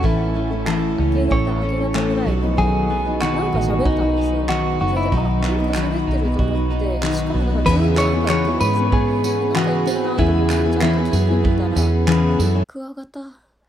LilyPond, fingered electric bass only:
\new Staff \with { instrumentName = "Fingered electric bass" } { \clef bass \time 4/4 \key e \major \tempo 4 = 95 a,,4. cis,8 a,,4. b,,8~ | b,,4. a,,8 b,,4. fis,,8 | b,,4. b,,8 b,,4. b,,8 | e,4. gis,2~ gis,8 |
e,4. fis,4 e,4 fis,8 | }